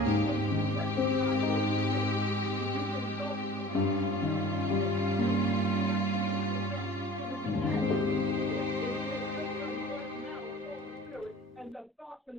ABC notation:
X:1
M:4/4
L:1/8
Q:1/4=61
K:Ab
V:1 name="String section"
[A,,A,CG]8 | [G,,G,DF]8 | [A,EGc]8 |]
V:2 name="Felt piano" clef=bass
A,, E, C E4 z | G,, E, G, B,4 z | [A,,,E,,E,A,CG]8 |]